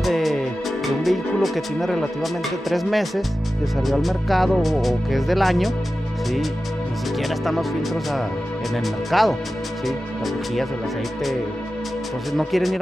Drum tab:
SH |xx-xxx-xx--xxx-x|xx-xx--xx--xxx-x|xx-xx--xx--xxx-x|xx-xx--xx--xxx-x|
SD |----r-------r---|----------------|----------------|----------------|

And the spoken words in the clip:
de, de un vehículo que tiene relativamente tres meses, que salió al mercado o, o que es del año, ¿sí? Ni siquiera están los filtros a- en el mercado, ¿sí? Las bujías, el aceite. Entonces no quieren ir